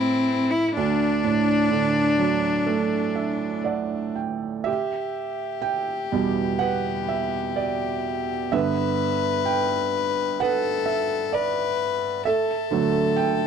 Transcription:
Already playing: A2 E3 C4 E4
0.51 E4
0.75 D2 D4
1.24 A2
1.70 D3
2.18 F#3
2.66 A3
3.16 E5
3.64 D5 F#5
4.16 G5
4.64 G4 E5
5.62 G5
6.12 E2 B2 G3
6.59 B4 F#5
7.09 E5
7.56 D5
8.52 G2 D3 B3 B4 E5
9.45 G5
10.40 A4 B4 F#5
10.86 E5
11.33 B4 D5
12.25 A4 E5
12.71 D3 F#3 A3
13.16 G5

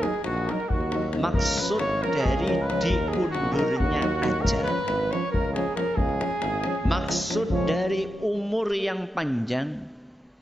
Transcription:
0.02 F#3 D#4 G#4, davul high
0.14 davul high
0.24 A#1 F#4, davul high
0.38 davul high
0.47 F#3 D#4 A#4, davul high
0.60 davul high
0.69 D#2 F#4, davul low
0.81 davul high
0.92 F#3 D#4, davul high
1.02 davul high
1.13 D#4, davul high
1.17 F#3
1.23 davul high
1.34 C#2 A#4, davul low
1.57 F3 C#4 B4, davul high
1.68 davul high
1.79 G#1 C#5, davul high
2.03 F3 C#4 A#4, davul high
2.20 G#4
2.25 C#2 G#4, davul low
2.37 davul high
2.42 A#4
2.47 F3 C#4, davul high
2.62 B4
2.67 F3 B4, davul high
2.72 C#4
2.82 A#4
2.90 D#2 A#4, davul low
3.08 G#4
3.13 F#3 D#4 G#4, davul high
3.24 davul high
3.31 F#4, davul high
3.36 A#1
3.54 A#4
3.58 F#3 D#4, davul high
3.77 D#2 F#4, davul low
3.92 davul high
4.01 F#3 D#4, davul high
4.22 F#3 D#4, davul high
4.41 C#2 A#4, davul low
4.63 F3 B4
4.68 C#4, davul high
4.79 davul high
4.87 G#1, davul high
5.11 F3 C#4 C#5, davul high
5.32 C#2 A#4, davul low
5.45 davul high
5.53 F3 G#4, davul high
5.57 C#4
5.75 F3 C#4 A#4, davul high
5.96 C#2 G#4, davul low
6.09 davul high
6.20 F3 C#4, davul high
6.31 davul high
6.41 G#1, davul high
6.54 davul high
6.64 F3 C#4, davul high
6.75 davul high
6.85 C#2, davul low
6.98 davul high
7.08 F3 C#4, davul high
7.20 davul high
7.30 F3 C#4, davul high
7.40 davul high
7.50 C#2 F3 C#4 C#5, davul low

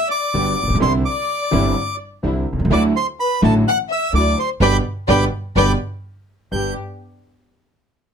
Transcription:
0.09 D5 D6
0.33 G1 G2 D3 G3 B3 F#4 G4
0.63 A1
0.68 A#1
0.74 B1
0.80 C2 C3 D3 G3 C4 D4 E4 C5 C6
1.05 D5 D6
1.51 G1 G2 D3 G3 C4 D4 E4
2.23 C2 C3 D3 G3 C4 D4 E4
2.53 B1
2.58 C2
2.65 C#2
2.70 D2 D3 F#3 A3 D4 E4 F#4 D5 D6
2.96 C5 C6
3.20 B4 B5
3.42 A1 A2 D3 F#3 A3 D4 E4 F#4 A4 A5
3.68 F#5 F#6
3.90 E5 E6
4.13 D2 D3 F#3 A3 D4 E4 F#4 D5 D6
4.38 C5 C6
4.60 G1 B2 D3 G3 B3 D4 G4 B4 D5 G5 B5 D6 G6
5.08 G1 B2 D3 G3 B3 D4 G4 B4 D5 G5 B5 D6 G6
5.56 G1 B2 D3 G3 B3 D4 G4 B4 D5 G5 B5 D6 G6
6.52 G1 G2 B3 D4 G4 G6

